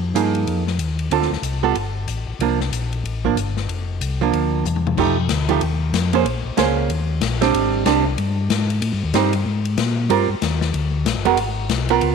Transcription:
0.00 0.14 F2 medium
0.14 0.46 G2 medium
0.14 0.63 F3 medium
0.14 0.63 A#3 soft
0.14 0.63 D#4 medium
0.14 0.63 G#4 medium
0.14 hi-hat pedal medium
0.14 ride medium
0.35 ride soft
0.47 0.79 F2 medium
0.47 ride soft
0.67 snare soft
0.78 1.10 D#2 medium
0.78 hi-hat pedal soft
0.78 ride medium
0.99 ride soft
1.11 1.29 D2 medium
1.11 1.30 D3 medium
1.11 1.30 C4 medium
1.11 1.30 F4 medium
1.11 1.30 A4 medium
1.11 ride medium
1.22 snare soft
1.31 1.37 D2 soft
1.31 snare soft
1.42 1.74 C2 medium
1.42 hi-hat pedal medium
1.42 ride medium
1.63 1.75 G3 soft
1.63 1.75 B3 medium
1.63 1.75 F4 soft
1.63 1.75 A4 medium
1.75 2.07 G1 medium
1.75 ride soft
2.08 2.26 A1 medium
2.08 hi-hat pedal medium
2.08 ride medium
2.27 2.34 A1 soft
2.39 2.71 C2 medium
2.39 2.58 F3 medium
2.39 2.59 A#3 medium
2.39 2.59 D4 medium
2.39 ride medium
2.61 snare soft
2.72 3.03 A#1 medium
2.72 hi-hat pedal soft
2.72 ride medium
2.92 ride soft
3.04 3.35 A1 medium
3.04 ride soft
3.25 3.36 F3 soft
3.25 3.36 A#3 medium
3.25 3.37 D4 soft
3.25 kick soft
3.36 3.68 G1 medium
3.36 hi-hat pedal medium
3.36 ride medium
3.57 snare soft
3.69 4.00 F1 medium
3.69 ride medium
4.01 4.32 C2 medium
4.01 hi-hat pedal medium
4.01 ride medium
4.21 4.63 F3 medium
4.21 4.64 A#3 medium
4.21 4.64 D4 medium
4.33 4.64 D2 medium
4.33 ride soft
4.64 4.96 E2 medium
4.64 hi-hat pedal medium
4.64 mid tom soft
4.76 mid tom soft
4.87 mid tom medium
4.97 5.28 F2 medium
4.97 5.16 F3 medium
4.97 5.16 A3 medium
4.97 5.16 D#4 medium
4.97 5.16 G4 medium
4.97 kick medium
4.97 crash medium
5.29 5.60 D2 medium
5.29 snare medium
5.29 hi-hat pedal medium
5.29 ride medium
5.49 5.60 F3 medium
5.49 5.61 A3 medium
5.49 5.61 D#4 medium
5.49 5.61 G4 medium
5.49 ride soft
5.61 5.93 D#2 medium
5.61 ride medium
5.93 6.24 F2 medium
5.93 snare medium
5.93 hi-hat pedal medium
5.93 ride medium
6.13 6.25 A#3 medium
6.13 6.25 C#4 medium
6.13 6.25 G#4 medium
6.13 6.25 C5 medium
6.13 ride soft
6.25 6.43 A#1 medium
6.25 ride medium
6.45 6.51 A#1 soft
6.57 6.89 C#2 medium
6.57 6.90 A#3 medium
6.57 6.90 C#4 medium
6.57 6.90 G#4 medium
6.57 6.90 C5 medium
6.57 snare medium
6.57 hi-hat pedal medium
6.57 ride medium
6.89 7.21 D#2 medium
6.89 ride medium
7.21 7.52 A#1 medium
7.21 snare medium
7.21 hi-hat pedal medium
7.21 ride medium
7.41 7.83 G3 medium
7.41 7.84 C4 medium
7.41 7.84 D4 medium
7.41 snare medium
7.41 ride soft
7.54 7.85 G#1 medium
7.54 ride medium
7.85 8.17 C2 medium
7.85 8.03 G3 medium
7.85 8.04 C4 medium
7.85 8.04 D4 medium
7.85 snare medium
7.85 hi-hat pedal medium
7.85 ride medium
8.18 8.49 G2 medium
8.18 ride medium
8.50 8.81 G#2 medium
8.50 snare medium
8.50 hi-hat pedal medium
8.50 ride medium
8.70 ride soft
8.82 8.92 A2 medium
8.82 ride medium
8.93 9.04 G2 medium
9.03 9.13 D#2 medium
9.14 9.45 G2 medium
9.14 9.32 G3 medium
9.14 9.32 C4 medium
9.14 9.32 D#4 medium
9.14 snare medium
9.14 hi-hat pedal medium
9.14 ride medium
9.33 ride medium
9.46 9.77 G#2 medium
9.65 ride soft
9.78 10.09 A#2 medium
9.78 snare medium
9.78 hi-hat pedal medium
9.78 ride medium
10.09 10.28 G2 medium
10.09 10.28 G3 medium
10.09 10.28 C4 medium
10.09 10.28 F4 medium
10.09 10.28 A#4 medium
10.09 ride medium
10.29 10.35 G2 soft
10.42 10.73 D#2 medium
10.42 snare medium
10.42 hi-hat pedal medium
10.42 ride medium
10.61 snare soft
10.74 11.05 D2 medium
10.74 ride medium
11.05 11.16 A#1 medium
11.05 snare medium
11.05 hi-hat pedal medium
11.05 ride medium
11.17 11.27 G1 medium
11.25 11.37 F1 medium
11.25 11.37 G#3 medium
11.25 11.37 B3 medium
11.25 11.37 F#4 medium
11.25 11.37 A#4 medium
11.25 ride soft
11.37 11.69 G#1 medium
11.37 ride medium
11.69 12.00 B1 medium
11.69 snare medium
11.69 hi-hat pedal medium
11.69 ride medium
11.89 12.15 B3 medium
11.89 12.15 F4 medium
11.89 12.15 A#4 medium
11.89 ride soft
12.01 12.15 C#2 medium
12.01 ride medium

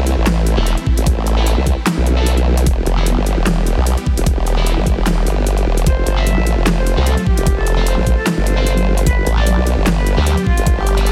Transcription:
0.00 0.16 C2 loud
0.00 5.83 E3 medium
0.00 2.63 A3 medium
0.00 2.63 C4 medium
0.00 2.63 E4 medium
0.07 closed hi-hat medium
0.18 0.25 A1 loud
0.26 0.56 A1 loud
0.26 snare loud
0.26 clap loud
0.26 closed hi-hat medium
0.47 closed hi-hat medium
0.57 0.76 E1 loud
0.57 0.71 A3 medium
0.57 0.71 E4 medium
0.57 0.71 A4 medium
0.67 closed hi-hat medium
0.77 closed hi-hat soft
0.87 kick medium
0.97 1.16 A1 loud
0.97 closed hi-hat medium
1.07 kick loud
1.07 closed hi-hat medium
1.17 1.56 A1 medium
1.27 closed hi-hat medium
1.37 1.51 A3 medium
1.37 1.51 E4 medium
1.37 1.51 A4 loud
1.46 closed hi-hat medium
1.57 1.76 C2 loud
1.67 kick medium
1.67 closed hi-hat medium
1.87 snare loud
1.87 clap loud
1.87 closed hi-hat medium
1.97 2.65 B1 loud
2.06 closed hi-hat medium
2.17 2.31 A3 medium
2.17 2.31 E4 medium
2.17 2.31 A4 loud
2.26 closed hi-hat medium
2.37 closed hi-hat soft
2.57 closed hi-hat medium
2.66 2.85 E1 medium
2.66 5.83 G3 medium
2.66 5.83 B3 medium
2.66 5.83 G4 medium
2.66 kick loud
2.66 closed hi-hat medium
2.86 3.16 F1 loud
2.86 closed hi-hat medium
2.97 3.05 E3 medium
2.97 3.05 B3 medium
2.97 3.05 E4 loud
3.06 closed hi-hat medium
3.18 3.36 G1 loud
3.26 closed hi-hat medium
3.37 3.45 E1 loud
3.46 3.76 E1 loud
3.46 snare loud
3.46 clap medium
3.46 closed hi-hat medium
3.67 closed hi-hat medium
3.77 3.96 B1 medium
3.87 closed hi-hat medium
3.97 closed hi-hat soft
4.06 kick medium
4.17 4.36 E1 loud
4.17 closed hi-hat medium
4.26 kick loud
4.26 closed hi-hat medium
4.37 4.76 E1 loud
4.47 closed hi-hat soft
4.57 4.71 E3 medium
4.57 4.71 B3 medium
4.57 4.71 E4 loud
4.66 closed hi-hat medium
4.77 4.96 G1 loud
4.86 kick medium
4.86 closed hi-hat medium
4.97 5.25 E1 loud
5.07 snare loud
5.07 clap loud
5.07 closed hi-hat medium
5.26 5.65 G1 loud
5.26 closed hi-hat soft
5.47 closed hi-hat medium
5.58 closed hi-hat soft
5.67 5.85 E1 loud
5.77 closed hi-hat medium
5.87 6.05 F1 medium
5.87 9.03 C3 medium
5.87 9.03 F3 medium
5.87 9.03 A3 medium
5.87 9.03 F4 medium
5.87 6.04 C5 loud
5.87 kick loud
5.87 closed hi-hat medium
6.07 6.36 G1 loud
6.07 closed hi-hat medium
6.17 6.25 F3 medium
6.17 6.25 C4 medium
6.17 6.25 F4 loud
6.17 6.35 E5 medium
6.27 closed hi-hat medium
6.37 6.56 A1 loud
6.47 closed hi-hat medium
6.57 6.65 F1 loud
6.66 6.96 F1 loud
6.66 snare loud
6.66 clap medium
6.66 closed hi-hat medium
6.78 6.95 C5 loud
6.87 closed hi-hat medium
6.97 7.16 C2 loud
6.97 7.11 F3 medium
6.97 7.11 C4 medium
6.97 7.11 F4 medium
7.06 7.19 A4 medium
7.06 closed hi-hat medium
7.17 closed hi-hat soft
7.27 7.44 G4 loud
7.27 kick medium
7.37 7.56 F1 loud
7.37 closed hi-hat medium
7.47 kick loud
7.47 closed hi-hat medium
7.57 7.96 F1 loud
7.57 7.75 A4 loud
7.67 closed hi-hat medium
7.77 7.91 F3 medium
7.77 7.91 C4 medium
7.77 7.91 F4 loud
7.87 8.04 C5 loud
7.87 closed hi-hat medium
7.97 8.16 A1 loud
8.07 kick medium
8.07 closed hi-hat medium
8.18 8.35 A4 loud
8.27 snare loud
8.27 clap medium
8.27 closed hi-hat medium
8.37 9.05 G1 loud
8.47 8.99 C5 loud
8.47 closed hi-hat medium
8.57 8.71 F3 medium
8.57 8.71 C4 medium
8.57 8.71 F4 loud
8.67 closed hi-hat medium
8.77 closed hi-hat soft
8.97 closed hi-hat medium
9.06 9.25 G1 medium
9.06 11.12 D3 medium
9.06 11.12 G3 medium
9.06 11.12 B3 medium
9.06 11.12 G4 medium
9.06 9.24 B4 medium
9.06 kick loud
9.06 closed hi-hat medium
9.27 9.56 A1 loud
9.27 closed hi-hat medium
9.37 9.45 G3 medium
9.37 9.45 D4 medium
9.37 9.45 G4 medium
9.37 9.55 D5 loud
9.47 closed hi-hat medium
9.57 9.76 B1 loud
9.67 closed hi-hat medium
9.78 9.85 G1 loud
9.87 10.16 G1 loud
9.87 snare loud
9.87 clap medium
9.87 closed hi-hat medium
9.97 10.15 B4 loud
10.07 closed hi-hat medium
10.17 10.36 D2 loud
10.17 10.31 G3 medium
10.17 10.31 D4 medium
10.17 10.31 G4 medium
10.26 10.39 G4 medium
10.26 closed hi-hat medium
10.37 closed hi-hat soft
10.46 10.64 F4 medium
10.46 kick medium
10.57 10.76 G1 loud
10.57 closed hi-hat medium
10.67 kick loud
10.67 closed hi-hat medium
10.77 11.12 G1 loud
10.77 10.95 G4 loud
10.87 closed hi-hat medium
10.97 11.11 G3 medium
10.97 11.11 D4 medium
10.97 11.11 G4 loud
10.97 closed hi-hat soft
11.06 11.12 A4 loud
11.06 closed hi-hat medium

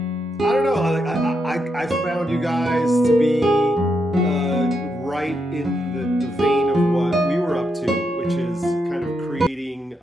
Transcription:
0.00 0.76 F#2 medium
0.00 0.76 F#3 medium
0.00 0.76 A#4 medium
0.40 1.15 G#4 medium
0.75 3.72 E3 medium
1.14 2.64 B3 medium
1.14 1.90 D#5 medium
1.91 2.65 C#5 loud
2.27 3.72 B2 medium
2.65 3.72 B3 medium
2.65 3.40 B4 medium
3.04 3.78 A#4 loud
3.42 4.90 G#4 loud
3.76 6.74 F#2 medium
4.13 5.63 F#3 medium
4.13 6.76 F#4 medium
4.51 4.71 B3 soft
4.71 6.01 C#4 soft
5.28 5.64 C#3 medium
5.65 6.75 F#3 medium
6.02 6.20 B3 soft
6.20 6.75 C#4 soft
6.39 7.12 G#4 medium
6.74 8.23 F3 medium
7.12 8.61 F4 medium
7.12 7.87 D#5 loud
7.49 9.47 G#4 medium
7.88 9.39 C#5 loud
8.24 9.00 F3 medium
8.63 9.47 F4 medium
9.02 9.39 D#3 medium
9.39 9.47 F3 medium
9.39 9.47 B4 medium

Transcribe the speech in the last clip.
I don't know. I, I I found you guys to be uh, right in the the vein of what we were up to, which is kind of creating.